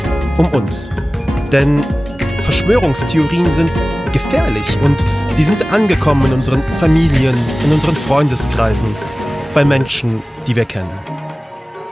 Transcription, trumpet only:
X:1
M:4/4
L:1/8
Q:"Swing 16ths" 1/4=97
K:Abdor
V:1 name="Trumpet"
A2 z4 z d- | d B B B B A2 B- | B F2 =G z G2 z | A4 B4 |]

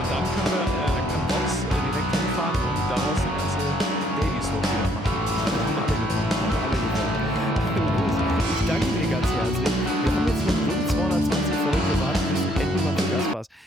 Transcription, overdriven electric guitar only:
X:1
M:4/4
L:1/8
Q:1/4=144
K:Amix
V:1 name="Overdriven electric guitar" clef=bass
[E,,B,,E,]6 [E,,B,,E,] z | [B,,F,B,]6- [B,,F,B,] [F,,C,F,]- | [F,,C,F,]6 [F,,C,F,] z | [A,,E,A,]6- [A,,E,A,] [A,,E,A,] |
[A,,E,A,]6- [A,,E,A,] [A,,E,A,] | [A,,E,A,] [A,,E,] [A,,E,] [A,,E,] [B,,F,B,] [B,,F,] [B,,F,] [B,,F,B,] | [D,A,D] [D,A,] [D,A,] [D,A,] [D,A,] [D,A,] [D,A,] [D,A,D] | [F,,C,F,] [F,,C,] [F,,C,] [F,,C,] [F,,C,] [F,,C,] [F,,C,] [F,,C,F,] |]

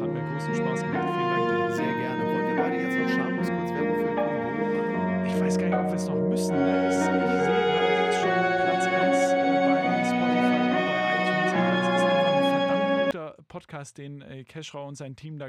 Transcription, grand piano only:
X:1
M:4/4
L:1/8
Q:1/4=74
K:Ebdor
V:1 name="Grand piano"
E,, [G,B,B]2 [G,B,B] B,, [G,B,B]2 [G,B,B] | F,, [A,=DB]2 [A,DB] G,, [G,EB]2 [G,EB] | [K:F#] F,, [F,CA]2 [F,CA] A,,, [F,Cc]2 [F,Cc] | B,,, [F,DB]2 [F,DB] B,,, [G,Cc]2 [G,Cc] |]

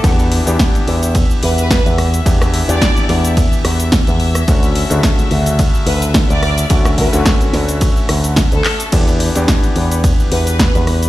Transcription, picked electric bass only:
X:1
M:4/4
L:1/16
Q:"Swing 16ths" 1/4=108
K:Edor
V:1 name="Picked electric bass" clef=bass
E,,3 E,, z2 E,,3 z E,,3 E,,3 | E,,3 E,, z2 E,,3 z E,,3 E,,3 | D,,3 D,, z2 D,,3 z D,,3 D,,3 | D,,3 D,, z2 D,,3 z D,,3 D,, z2 |
E,,3 E,, z2 E,,3 z E,,3 E,,3 |]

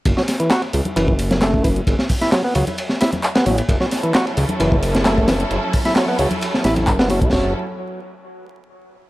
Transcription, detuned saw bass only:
X:1
M:4/4
L:1/16
Q:1/4=132
K:F#m
V:1 name="Detuned saw bass" clef=bass
F,,, z4 z C,, z F,,,6- F,,, z | F,,, z4 z C,, z6 z A,,, z | F,,, z4 z C,, z F,,,6- F,,, z | F,,, z4 z C,, z3 A,,,2 F,,,3 C,, |
F,,,2 z12 z2 |]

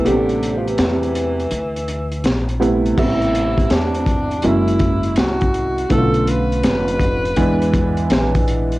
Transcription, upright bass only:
X:1
M:4/4
L:1/8
Q:"Swing 16ths" 1/4=82
K:Am
V:1 name="Upright bass" clef=bass
A,,,2 E,,2 D,,2 _B,,,2 | A,,,2 E,,2 ^F,,,2 C,,2 | B,,,2 F,,,2 E,,2 _B,,,2 |]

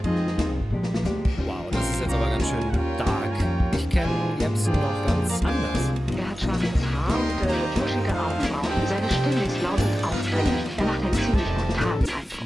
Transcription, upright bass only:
X:1
M:4/4
L:1/8
Q:"Swing" 1/4=179
K:Bb
V:1 name="Upright bass" clef=bass
F,,2 (3E,, C,, _A,,, B,,,2 D,,2 | E,, z B,,,2 C,,2 _D,,2 | E,,2 G,,2 F,,2 E,, z | B,,2 _A,,2 G,,2 F,,2 |
D,,2 C,,2 G,,,2 ^A,,,2 | C,,2 D,,2 E,,2 G,,2 | F,,2 E,,2 G,,2 C,2 | B,, z _A,,2 G,,2 ^D,,2 |
C,,2 G,,, z F,,,2 A,,,2 |]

